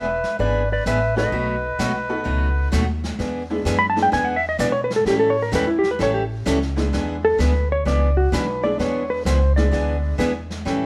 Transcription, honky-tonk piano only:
1.16 1.31 A3 medium
1.16 1.31 B3 medium
1.16 1.31 D#4 medium
1.16 1.31 F#4 medium
1.16 1.31 A4 medium
2.09 2.69 A3 medium
2.09 2.69 B3 medium
2.09 2.69 D#4 medium
2.09 2.69 F#4 medium
2.09 2.69 A4 medium
3.50 3.94 G#3 medium
3.50 3.94 B3 medium
3.50 3.94 D4 medium
3.50 3.94 E4 medium
3.50 3.94 G#4 medium
3.96 4.10 G#3 medium
3.96 4.11 B3 medium
3.96 4.11 D4 medium
3.96 4.11 E4 medium
3.96 4.11 G#4 medium
6.76 7.36 G#3 medium
6.76 7.36 B3 medium
6.76 7.36 D4 medium
6.76 7.36 E4 medium
6.76 7.36 G#4 medium
8.63 9.23 G#3 medium
8.63 9.23 B3 medium
8.63 9.23 D4 medium
8.63 9.23 E4 medium
8.63 9.23 G#4 medium
9.57 10.16 G#3 medium
9.57 10.17 B3 medium
9.57 10.16 D4 medium
9.57 10.17 E4 medium
9.57 10.17 G#4 medium

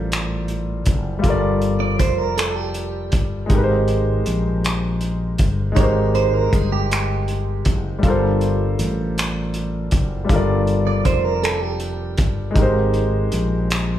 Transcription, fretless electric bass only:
0.00 0.83 A1 medium
0.87 1.21 F#1 medium
1.24 2.00 G1 medium
2.00 3.14 F1 medium
3.14 3.47 G1 medium
3.50 4.22 G#1 medium
4.27 5.36 A#1 medium
5.40 5.73 G1 medium
5.77 6.48 G#1 medium
6.53 7.62 G1 medium
7.67 8.00 F#1 medium
8.04 8.75 G1 medium
8.79 9.88 A1 medium
9.93 10.26 F#1 medium
10.30 11.06 G1 medium
11.06 12.19 F1 medium
12.19 12.53 G1 medium
12.56 13.27 G#1 medium
13.33 13.98 A#1 medium

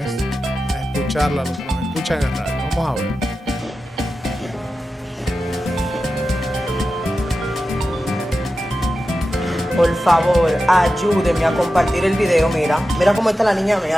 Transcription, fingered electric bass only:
0.06 0.16 A#2 medium
0.20 0.69 C2 loud
0.82 1.12 C2 medium
1.21 1.31 F2 medium
1.33 1.53 F2 medium
1.71 1.90 F2 medium
2.09 2.19 D2 medium
2.22 2.41 C2 loud
2.46 2.66 C2 medium
2.72 2.92 C2 medium
2.97 3.08 G2 medium
3.09 3.19 C2 medium
3.49 3.58 A#1 medium
4.00 4.09 A#1 medium
4.25 4.35 C2 loud
5.27 5.57 F2 medium
5.66 5.85 F2 medium
6.03 6.23 D2 medium
6.29 6.59 C2 medium
6.68 6.87 C2 medium
7.06 7.15 G2 medium
7.31 7.50 A#1 loud
7.70 7.99 E1 medium
8.07 8.16 G2 medium
8.32 8.52 C2 medium
8.71 9.00 C2 medium
9.08 9.18 E2 medium
9.34 9.63 F2 medium
9.72 9.91 F2 medium
10.10 10.30 D2 medium
10.35 10.65 C2 medium
10.74 10.93 C2 medium
11.12 11.22 G2 medium
11.37 11.57 A#1 medium
11.75 12.04 E1 medium
12.13 12.23 B1 medium
12.39 12.58 C2 medium
12.78 13.07 C2 medium
13.14 13.18 E2 medium

